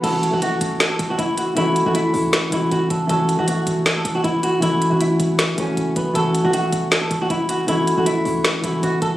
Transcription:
<<
  \new Staff \with { instrumentName = "Nylon-string guitar" } { \time 4/4 \key fis \minor \tempo 4 = 157 a'8. fis'16 fis'4~ fis'16 a'8 fis'16 e'8 fis'8 | e'8. fis'16 e'4. e'8 fis'8 a'8 | a'8. fis'16 fis'4~ fis'16 a'8 fis'16 e'8 fis'8 | e'8. fis'16 e'4. cis'4 b8 |
a'8. fis'16 fis'4~ fis'16 a'8 fis'16 e'8 fis'8 | e'8. fis'16 e'4. e'8 fis'8 a'8 | }
  \new Staff \with { instrumentName = "Felt piano" } { \time 4/4 \key fis \minor <e a cis' fis'>8. <e a cis' fis'>4.~ <e a cis' fis'>16 r4. | <e a cis' fis'>8. <e a cis' a'>4. r16 <e a cis' fis'>4. | <e a cis' fis'>8. <e a cis' fis'>4.~ <e a cis' fis'>16 r4. | <e a cis' fis'>8. <e a cis' fis'>4. r16 <e a cis' fis'>4. |
<e a cis' fis'>8. <e a cis' fis'>4.~ <e a cis' fis'>16 r4. | <e a cis' fis'>8. <e a cis' a'>4. r16 <e a cis' fis'>4. | }
  \new Staff \with { instrumentName = "808-style bass" } { \clef bass \time 4/4 \key fis \minor fis,,8. fis,,8. fis,,8 r8 fis,,8 fis,,4 | fis,,8. fis,,8. cis,8 r8 fis,,8 fis,,8 fis,,8 | fis,,8. fis,,8. fis,,8 r8 fis,,8 fis,,4 | fis,,8. fis,,8. fis,,8 r8 fis,,8 fis,,8 fis,,8 |
fis,,8. fis,,8. fis,,8 r8 fis,,8 fis,,4 | fis,,8. fis,,8. cis,8 r8 fis,,8 fis,,8 fis,,8 | }
  \new DrumStaff \with { instrumentName = "Drums" } \drummode { \time 4/4 <cymc hh>8 hh8 hh8 hh8 <hh sn>8 hh8 hh8 hh8 | hh8 hh8 hh8 hho8 <hh sn>8 hh8 hh8 hh8 | hh8 hh8 hh8 hh8 <hh sn>8 hh8 hh8 hh8 | hh8 hh8 hh8 hh8 <hh sn>8 hh8 hh8 hh8 |
hh8 hh8 hh8 hh8 <hh sn>8 hh8 hh8 hh8 | hh8 hh8 hh8 hho8 <hh sn>8 hh8 hh8 hh8 | }
>>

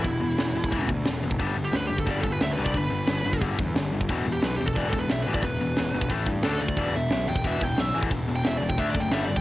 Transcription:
<<
  \new Staff \with { instrumentName = "Lead electric guitar" } { \time 4/4 \key e \minor \tempo 4 = 178 e'2~ e'8 r4. | \tuplet 3/2 { r4 g'8 b'8 g'8 a'8 d''8 a'8 b'8 e''8 b'8 d''8 } | b'2 r2 | \tuplet 3/2 { r4 g'8 b'8 g'8 a'8 d''8 a'8 b'8 e''8 b'8 d''8 } |
b'2 r4 a'8 d''8~ | d''8 e''4 g''8 e''8 g''8 e''8 r8 | \tuplet 3/2 { r4 g''8 e''8 d''8 g''8 e''8 d''8 g''8 e''8 d''8 g''8 } | }
  \new Staff \with { instrumentName = "Distorted electric guitar" } { \clef bass \time 4/4 \key e \minor <e, b,>8 <e, b,>8 <e, b,>8 <e, b,>8 <e, b, e>8 <e, b,>8 <e, b,>8 <e, b,>8 | <g, d g>8 <g, d>8 <g, d>8 <g, d>8 <g, d g>8 <g, d>8 <g, d>8 <g, d g>8 | <g, d>8 <g, d>8 <g, d>8 <g, d>8 <g, d g>8 <g, d>8 <g, d>8 <g, d>8 | <e, b, e>8 <e, b,>8 <e, b,>8 <e, b,>8 <e, b, e>8 <e, b,>8 <e, b,>8 <e, b, e>8 |
<e, b,>8 <e, b,>8 <e, b,>8 <e, b,>8 <a, e a>8 <a, e>8 <d a d'>8 <d a>8 | <e, b, e>8 <e, b,>8 <e, b,>8 <e, b,>8 <e, b, e>8 <e, b,>8 <e, b,>8 <e, b, e>8 | <e, b,>8 <e, b,>8 <e, b,>8 <e, b,>8 <d a d'>8 <d a>8 <g, d g>8 <g, d>8 | }
  \new Staff \with { instrumentName = "Picked electric bass" } { \clef bass \time 4/4 \key e \minor e,,8 e,,8 e,,8 e,,8 e,,8 d,8 e,,8 fis,,8 | g,,8 g,,8 d,8 g,,8 g,,8 g,,8 d,8 c,8 | g,,8 g,,8 g,,8 g,,8 g,,8 e,8 g,,8 g,,8 | e,,8 e,,8 b,,8 e,,8 e,,8 e,,8 b,,8 a,,8 |
e,,8 e,,8 e,,8 g,,8 a,,8 g,8 d,8 d,8 | e,,8 e,,8 b,,8 e,,8 e,,8 e,,8 b,,8 a,,8 | e,,8 e,,8 e,,8 e,,8 d,8 fis,,8 g,,8 g,,8 | }
  \new DrumStaff \with { instrumentName = "Drums" } \drummode { \time 4/4 <cymc bd>4 <cymc sn>8. bd16 <cymc bd>8 bd8 <cymc sn>8. bd16 | <cymc bd>4 <cymc sn>8. bd16 <cymc bd>8 bd8 <cymc sn>8. bd16 | <cymc bd>4 <cymc sn>8. bd16 <cymc bd>8 bd8 <cymc sn>8. bd16 | <cymc bd>4 <cymc sn>8. bd16 <cymc bd>8 bd8 <cymc sn>8. bd16 |
<cymc bd>4 <cymc sn>8. bd16 <cymc bd>8 bd8 <cymc sn>8. bd16 | <cymc bd>4 <cymc sn>8. bd16 <cymc bd>8 bd8 <cymc sn>8. bd16 | <cymc bd>4 <cymc sn>8. bd16 <cymc bd>8 bd8 <cymc sn>8. bd16 | }
>>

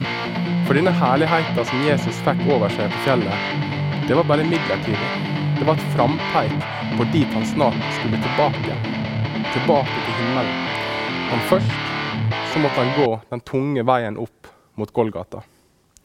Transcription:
\new Staff \with { instrumentName = "Distorted electric guitar" } { \clef bass \time 4/4 \key d \minor \tempo 4 = 147 <bes, f bes>8 <bes, f>16 <bes, f>16 <bes, f>8 <bes, f>16 <bes, f>16 <bes, f>8 <bes, f>16 <bes, f>16 <bes, f bes>8 <bes, f>16 <bes, f>16 | <bes, f bes>8 <bes, f>16 <bes, f>16 <bes, f>8 <bes, f>16 <bes, f>16 <bes, f>8 <bes, f>16 <bes, f>16 <bes, f bes>8 <bes, f>16 <bes, f>16 | <g, d g>8 <g, d>16 <g, d>16 <g, d>8 <g, d>16 <g, d>16 <g, d>8 <g, d>16 <g, d>16 <g, d g>8 <g, d>16 <g, d>16 | <g, d g>8 <g, d>16 <g, d>16 <g, d>8 <g, d>16 <g, d>16 <g, d>8 <g, d>16 <g, d>16 <g, d g>8 <g, d>16 <g, d>16 |
<d, a, d>8 <d, a,>16 <d, a,>16 <d, a,>8 <d, a,>16 <d, a,>16 <d, a,>8 <d, a,>16 <d, a,>16 <d, a, d>8 <d, a,>16 <d, a,>16 | <d, a, d>8 <d, a,>16 <d, a,>16 <d, a,>8 <d, a,>16 <d, a,>16 <d, a,>8 <d, a,>16 <d, a,>16 <d, a, d>8 <d, a,>16 <d, a,>16 | <d, a, d>8 <f, c f>4. <d, a, d>4 <f, c f>8 <gis, ees gis>8 | <d, a,>8 <d, a, d>4 <d, a,>8 <a, e a>8 <c g c'>4. | }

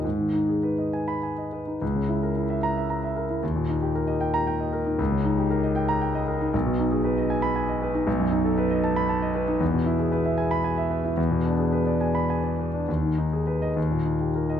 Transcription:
\new Staff \with { instrumentName = "Grand piano" } { \time 6/8 \key gis \minor \tempo 4. = 76 << { r4. r16 b''8 r8. | r4. ais''8 r4 | r4. r16 ais''8 r8. | r4. r16 ais''8 r8. |
r4. r16 b''8 r8. | r4. r16 b''8 r8. | r4. r16 b''8 r8. | r4. r16 b''8 r8. |
r4 r16 dis''16 r4 r16 dis''16 | } \\ { gis,16 dis16 dis'16 gis'16 b'16 dis''16 gis''8 gis''16 dis''16 b'16 dis'16 | cis,16 cis16 e'16 ais'16 e'16 e''8 e''16 ais''16 e''16 ais'16 e'16 | dis,16 ais,16 dis'16 g'16 ais'16 dis''16 g''8 g''16 dis''16 ais'16 dis'16 | cis,16 cis16 dis'16 g'16 ais'16 dis''16 g''8 g''16 dis''16 ais'16 dis'16 |
b,,16 b,16 dis'16 gis'16 b'16 dis''16 gis''8 gis''16 dis''16 b'16 dis'16 | b,,16 fis,16 dis'16 a'16 b'16 dis''16 a''8 a''16 dis''16 b'16 dis'16 | e,16 b,16 e'16 gis'16 b'16 e''16 gis''8 gis''16 e''16 b'16 e'16 | e,16 b,16 d'16 gis'16 b'16 d''16 gis''8 gis''16 d''16 b'16 d'16 |
dis,16 dis16 dis'16 gis'16 b'8 dis,16 ais,16 dis'16 g'16 ais'8 | } >> }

